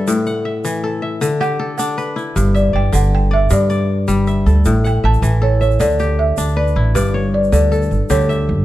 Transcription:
0.00 0.12 G2 medium
0.00 0.12 D3 medium
0.00 0.12 G3 medium
0.00 0.83 A4 medium
0.00 0.27 C#5 medium
0.00 0.42 D5 medium
0.00 0.45 E5 medium
0.07 1.27 A2 medium
0.07 shaker medium
0.26 1.23 F#5 medium
0.26 shaker soft
0.45 1.02 E5 medium
0.65 1.27 E3 medium
0.65 shaker medium
0.74 shaker soft
0.84 1.59 A4 medium
1.02 2.05 E5 medium
1.21 2.41 D3 medium
1.21 shaker medium
1.40 2.82 G4 medium
1.40 1.77 F#5 loud
1.40 shaker soft
1.59 2.91 A4 medium
1.78 3.47 D4 medium
1.78 2.14 F#5 medium
1.78 shaker medium
1.98 3.21 B4 medium
1.98 shaker soft
2.16 3.73 E4 medium
2.16 shaker soft
2.36 2.71 G1 loud
2.36 3.49 G2 medium
2.36 shaker medium
2.54 2.75 D5 medium
2.54 3.58 E5 medium
2.54 shaker soft
2.73 2.92 G1 medium
2.73 3.30 D5 medium
2.73 2.95 G5 loud
2.92 3.47 G1 loud
2.92 4.70 D3 medium
2.92 3.14 F#5 loud
2.92 shaker medium
3.03 shaker soft
3.15 3.33 G5 loud
3.31 3.69 D5 medium
3.31 3.50 E5 medium
3.50 4.70 G2 medium
3.50 4.04 G2 medium
3.50 4.43 D5 medium
3.50 shaker medium
3.70 4.80 D5 medium
3.70 shaker soft
4.08 4.43 G1 medium
4.08 4.70 G3 medium
4.08 shaker medium
4.27 5.03 E5 medium
4.27 shaker soft
4.46 4.64 D2 medium
4.46 5.41 A4 medium
4.46 shaker soft
4.65 5.01 A1 medium
4.65 5.85 A2 medium
4.65 shaker medium
4.84 5.81 F#5 medium
4.84 5.03 G5 loud
4.84 shaker soft
5.03 5.21 A1 medium
5.03 5.60 E5 medium
5.03 5.44 A5 loud
5.14 shaker soft
5.22 5.76 A1 loud
5.22 5.85 E3 medium
5.22 shaker medium
5.42 6.73 A4 medium
5.42 5.60 C#5 medium
5.61 5.79 C#5 medium
5.61 6.64 E5 medium
5.61 shaker soft
5.71 shaker soft
5.80 6.33 D2 medium
5.80 7.00 D3 medium
5.80 5.98 D5 medium
5.80 shaker medium
5.99 7.41 G4 medium
5.99 shaker soft
6.19 6.58 E5 medium
6.37 6.73 D2 medium
6.37 7.20 D4 medium
6.37 shaker medium
6.48 shaker soft
6.57 7.79 B4 medium
6.57 6.74 D5 medium
6.67 shaker soft
6.76 6.93 A1 medium
6.76 8.33 E4 medium
6.95 7.49 G1 medium
6.95 8.65 G2 medium
6.95 7.34 B4 medium
6.95 8.06 D5 medium
6.95 shaker medium
7.14 8.16 C#5 medium
7.34 7.52 D5 medium
7.44 shaker soft
7.52 7.88 D2 medium
7.52 8.09 D3 medium
7.52 8.12 D5 medium
7.52 shaker medium
7.72 8.65 A4 medium
7.72 shaker soft
7.82 shaker soft
7.91 8.00 G1 medium
7.91 shaker soft
8.10 8.50 D2 loud
8.10 8.65 D3 medium
8.10 8.65 G4 medium
8.10 8.46 C#5 medium
8.10 shaker medium
8.20 shaker soft
8.29 8.65 E5 medium
8.29 shaker soft
8.49 8.65 G1 medium

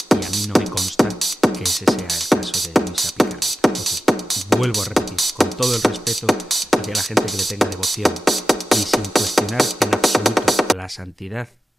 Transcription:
0.00 closed hi-hat soft
0.11 kick loud
0.11 closed hi-hat medium
0.22 open hi-hat medium
0.33 open hi-hat loud
0.44 closed hi-hat soft
0.55 kick loud
0.55 closed hi-hat medium
0.66 closed hi-hat soft
0.77 open hi-hat loud
0.88 closed hi-hat soft
0.99 kick loud
0.99 closed hi-hat medium
1.10 closed hi-hat soft
1.21 open hi-hat loud
1.32 closed hi-hat soft
1.43 kick loud
1.43 closed hi-hat medium
1.55 closed hi-hat soft
1.66 open hi-hat loud
1.77 closed hi-hat soft
1.88 kick loud
1.88 closed hi-hat medium
1.99 closed hi-hat soft
2.10 open hi-hat loud
2.21 open hi-hat medium
2.32 kick loud
2.32 closed hi-hat medium
2.43 closed hi-hat soft
2.54 open hi-hat loud
2.65 closed hi-hat soft
2.76 kick loud
2.76 closed hi-hat medium
2.87 closed hi-hat soft
2.98 open hi-hat loud
3.09 closed hi-hat soft
3.20 kick loud
3.20 closed hi-hat medium
3.31 closed hi-hat soft
3.42 open hi-hat loud
3.53 closed hi-hat soft
3.64 kick loud
3.64 closed hi-hat medium
3.75 open hi-hat medium
3.86 open hi-hat loud
3.97 closed hi-hat soft
4.08 kick loud
4.08 closed hi-hat medium
4.19 closed hi-hat soft
4.30 open hi-hat loud
4.41 closed hi-hat soft
4.52 kick loud
4.52 closed hi-hat medium
4.63 closed hi-hat soft
4.74 open hi-hat loud
4.85 closed hi-hat soft
4.96 kick loud
4.96 closed hi-hat medium
5.08 closed hi-hat soft
5.18 open hi-hat loud
5.29 closed hi-hat soft
5.41 kick loud
5.41 closed hi-hat medium
5.52 closed hi-hat soft
5.63 open hi-hat loud
5.74 open hi-hat medium
5.85 kick loud
5.85 closed hi-hat medium
5.96 closed hi-hat soft
6.07 open hi-hat loud
6.18 closed hi-hat soft
6.29 kick loud
6.29 closed hi-hat medium
6.40 closed hi-hat soft
6.51 open hi-hat loud
6.62 closed hi-hat soft
6.73 kick loud
6.73 closed hi-hat medium
6.84 closed hi-hat soft
6.95 open hi-hat loud
7.06 closed hi-hat soft
7.17 kick loud
7.17 closed hi-hat medium
7.28 open hi-hat medium
7.39 open hi-hat medium
7.50 closed hi-hat soft
7.61 kick loud
7.61 closed hi-hat medium
7.72 closed hi-hat soft
7.83 open hi-hat loud
7.94 closed hi-hat soft
8.05 kick loud
8.05 closed hi-hat medium
8.16 closed hi-hat soft
8.27 kick loud
8.27 open hi-hat loud
8.38 closed hi-hat soft
8.49 kick loud
8.49 closed hi-hat medium
8.60 closed hi-hat soft
8.71 kick loud
8.71 open hi-hat loud
8.83 closed hi-hat soft
8.94 kick loud
8.94 closed hi-hat medium
9.05 closed hi-hat soft
9.16 kick loud
9.16 open hi-hat loud
9.27 open hi-hat medium
9.38 kick loud
9.38 closed hi-hat medium
9.49 closed hi-hat soft
9.60 kick loud
9.60 open hi-hat loud
9.71 closed hi-hat soft
9.82 kick loud
9.82 closed hi-hat loud
9.93 kick medium
9.93 closed hi-hat soft
10.04 kick loud
10.04 open hi-hat loud
10.15 kick medium
10.15 closed hi-hat soft
10.26 kick loud
10.26 closed hi-hat loud
10.37 kick medium
10.37 closed hi-hat soft
10.48 kick loud
10.48 open hi-hat loud
10.59 kick loud
10.59 closed hi-hat soft

